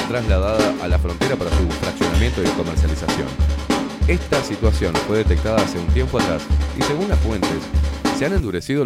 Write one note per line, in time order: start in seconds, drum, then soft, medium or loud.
0.15 snare soft
0.21 snare soft
0.28 kick loud
0.28 snare soft
0.47 snare soft
0.53 snare soft
0.59 snare loud
0.59 hi-hat pedal medium
0.77 snare soft
0.90 kick loud
0.90 snare soft
1.08 snare soft
1.21 snare loud
1.21 hi-hat pedal medium
1.39 snare soft
1.46 snare soft
1.52 kick loud
1.52 snare medium
1.70 snare medium
1.83 snare medium
1.83 hi-hat pedal medium
2.01 snare medium
2.14 kick loud
2.14 snare soft
2.14 crash medium
2.23 snare soft
2.32 snare soft
2.45 snare loud
2.45 hi-hat pedal medium
2.65 snare soft
2.77 kick loud
2.77 snare soft
2.87 snare soft
2.96 snare soft
3.08 snare loud
3.08 hi-hat pedal medium
3.27 snare soft
3.39 kick loud
3.39 snare soft
3.48 snare soft
3.57 snare soft
3.70 snare loud
3.70 hi-hat pedal medium
3.88 snare soft
4.01 kick loud
4.01 snare soft
4.11 snare soft
4.20 snare soft
4.32 snare loud
4.32 hi-hat pedal medium
4.51 snare soft
4.64 kick loud
4.64 snare soft
4.73 snare soft
4.82 snare soft
4.95 snare loud
4.95 hi-hat pedal medium
5.14 snare soft
5.26 kick loud
5.26 snare soft
5.35 snare soft
5.45 snare soft
5.58 snare loud
5.58 hi-hat pedal medium
5.76 snare soft
5.88 kick loud
5.88 snare soft
5.98 snare soft
6.07 snare soft
6.19 snare loud
6.19 hi-hat pedal medium
6.38 snare soft
6.50 kick loud
6.50 snare soft
6.60 snare soft
6.68 snare soft
6.81 snare loud
6.81 hi-hat pedal medium
7.00 snare soft
7.12 kick loud
7.12 snare soft
7.21 snare soft
7.30 snare soft
7.42 snare loud
7.42 hi-hat pedal medium
7.61 snare soft
7.74 kick loud
7.74 snare soft
7.83 snare soft
7.92 snare soft
8.05 snare loud
8.05 hi-hat pedal medium
8.23 snare soft
8.36 kick loud
8.36 snare soft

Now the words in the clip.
trasladada a la frontera para su fraccionamiento y comercialización. Esta situación fue detectada hace un tiempo atrás y según las fuentes, se han endurecido